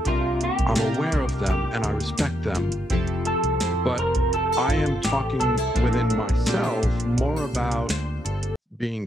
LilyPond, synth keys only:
\new Staff \with { instrumentName = "Synth keys" } { \time 4/4 \key f \major \tempo 4 = 84 <d' f' g' bes'>8 r8 <d' f' g' bes'>4. r4. | <c' e' g' a'>8 r8 <c' e' g' c''>4. r4. | <c' d' f' a'>8 r8 <c' d' f' g'>4. r4. | }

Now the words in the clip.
I'm aware of them and I respect them. But I am talking within myself more about being